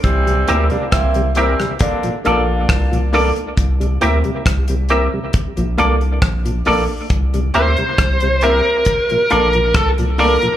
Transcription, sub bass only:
X:1
M:4/4
L:1/16
Q:1/4=68
K:Cmix
V:1 name="Sub bass" clef=bass
C,,2 D,, z C,,3 z3 B,,,2 C,,3 z | C,,2 D,, z C,,3 z2 B,,, C,,2 B,,,2 B,,, z | C,,2 D,, z C,,3 z3 B,,,2 C,,3 z |]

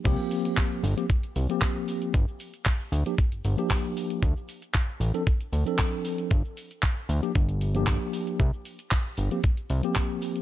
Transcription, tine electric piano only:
X:1
M:4/4
L:1/16
Q:1/4=115
K:Gm
V:1 name="Tine electric piano"
[F,B,CG]6 z [F,B,CG] z3 [F,B,CG]4- [F,B,CG] | z6 z [F,B,DG] z3 [F,B,DG]4- [F,B,DG] | z6 z [F,CDA] z3 [F,CDA]4- [F,CDA] | z6 z [F,B,DG] z3 [F,B,DG]4- [F,B,DG] |
z6 z [F,B,CG] z3 [F,B,CG]4- [F,B,CG] |]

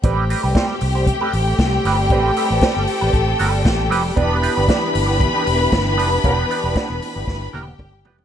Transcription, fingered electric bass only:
X:1
M:4/4
L:1/16
Q:1/4=116
K:Am
V:1 name="Fingered electric bass" clef=bass
A,,,3 C,, z2 C,,3 z A,,,2 C,,2 G,,,2 | A,,,2 z A,,, z G,,, z A,,, A,,,2 G,,,2 A,,,2 F,,,2 | E,,,3 G,,, z2 G,,,3 z E,,,2 G,,,2 F,,,2 | E,,,2 z E,,, z E,,, z G,,, G,,,2 E,,,2 G,,,2 F,,,2 |]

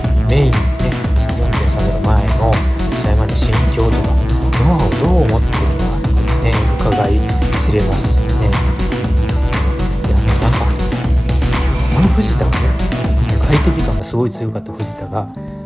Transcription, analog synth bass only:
X:1
M:4/4
L:1/16
Q:1/4=120
K:Bm
V:1 name="Analog synth bass" clef=bass
B,,,3 B,,, z2 F,,, z B,,, z2 F,,, z2 F,,,2 | B,,,3 B,,, z2 F,,, z B,,, z2 F,,, z2 B,,,2 | B,,,3 B,,, z2 F,,, z B,,, z2 F,,, z2 F,,,2 | B,,,3 B,,, z2 F,,, z B,,, z2 F,,, z2 F,,,2 |
B,,,3 B,,, z2 F,,, z B,,, z2 F,,, z2 F,,,2 | B,,,3 B,,, z2 F,,, z B,,,3 F,,,3 B,,,2 | B,,,3 B,,, z2 F,,, z B,,, z2 F,,, z2 F,,,2 |]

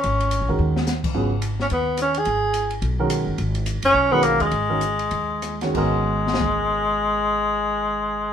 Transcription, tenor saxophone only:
X:1
M:4/4
L:1/8
Q:"Swing" 1/4=212
K:G#m
V:1 name="Tenor saxophone"
C3 z4 z | z3 C B,2 C G- | G3 z4 z | z3 C2 B, A, G,- |
G,6- G, z | G,8- | G,8 |]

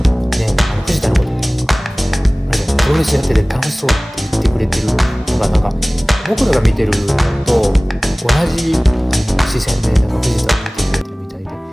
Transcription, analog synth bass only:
X:1
M:4/4
L:1/16
Q:"Swing 16ths" 1/4=109
K:Bdor
V:1 name="Analog synth bass" clef=bass
B,,,3 F,,,3 F,,, B,,,4- B,,, z2 F,,,2- | F,,,3 C,,3 C,, F,,,3 z4 A,,, A,,, | E,,,3 B,,,3 B,,, E,,,4- E,,, z2 F,,,2- | F,,,3 C,,3 C,, F,,,3 F,,, z2 E,,, B,,, B,,, |
B,,,3 F,,,3 F,,, B,,,4- B,,, z2 F,,,2 |]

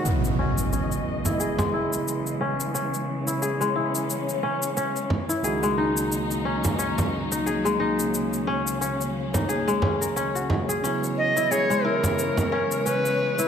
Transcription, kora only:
X:1
M:4/4
L:1/16
Q:"Swing 16ths" 1/4=89
K:C#dor
V:1 name="Kora"
z2 C2 C z2 E G G, E4 C2 | C z2 E G G, E4 C2 C z2 E | G G, D4 C2 C z2 D G G, D2- | D2 C2 C z2 D G G, C A C F z G |
C z2 E G G, E4 C2 C z2 E |]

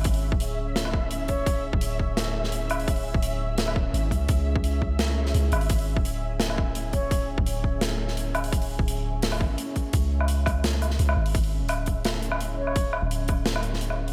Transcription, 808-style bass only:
X:1
M:4/4
L:1/16
Q:1/4=170
K:C#phr
V:1 name="808-style bass" clef=bass
G,,,3 D,,,12- D,,,- | D,,,3 D,,,12- D,,,- | D,,,3 D,,,8- D,,, G,,,2 C,,2 | C,,12 C,,2 G,,,2- |
G,,,3 D,,,12- D,,,- | D,,,3 D,,,12- D,,,- | D,,,3 D,,,6- D,,, G,,,2 z4 | C,,12 C,,2 G,,,2- |
G,,,3 D,,,12- D,,,- | D,,,3 D,,,12- D,,, |]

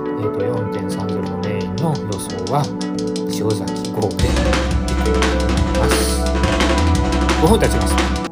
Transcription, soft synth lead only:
X:1
M:4/4
L:1/16
Q:1/4=174
K:Clyd
V:1 name="Soft synth lead"
z2 A2 B2 z A6 z3 | z16 | z16 | z2 d c2 z4 z A2 z c2 z |
z2 c A6 z6 z | z16 |]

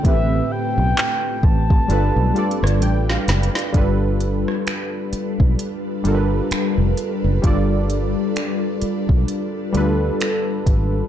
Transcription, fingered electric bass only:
X:1
M:4/4
L:1/16
Q:"Swing 16ths" 1/4=65
K:Gmix
V:1 name="Fingered electric bass" clef=bass
A,,,2 z B,,, z2 A,,,2 G,,, B,,, z G,,, A,,,2 ^F,,, z | G,,,4 z3 B,,, z2 G,,,2 z F,,, z ^F,,, | G,,,4 z3 B,,, z2 D,,2 z2 ^G,,,2 |]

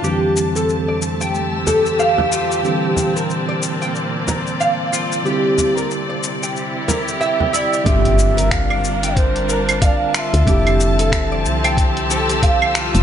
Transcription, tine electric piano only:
X:1
M:4/4
L:1/8
Q:"Swing 16ths" 1/4=92
K:Gdor
V:1 name="Tine electric piano" clef=bass
[F,,D,E,G,C]8 | [D,E,G,C]8 | [D,G,CE]8 | [D,G,CF]6- [D,G,CF] z |
[D,G,CE]6- [D,G,CE] z |]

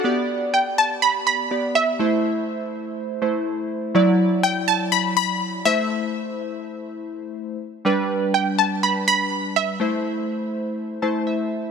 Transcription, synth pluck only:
X:1
M:4/4
L:1/8
Q:1/4=123
K:G
V:1 name="Synth pluck"
z2 g a b b2 e- | e6- e z | z2 g a b b2 e- | e6- e z |
z2 g a b b2 e- | e6- e z |]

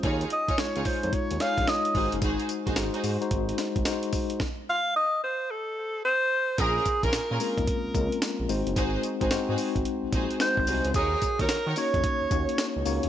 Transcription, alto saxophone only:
X:1
M:4/4
L:1/16
Q:"Swing 16ths" 1/4=110
K:Abmix
V:1 name="Alto saxophone"
z2 e2 d2 c2 d2 f2 e3 z | z16 | z2 f2 e2 c2 =A4 c4 | A3 B3 B8 z2 |
z12 c4 | A3 B3 d8 z2 |]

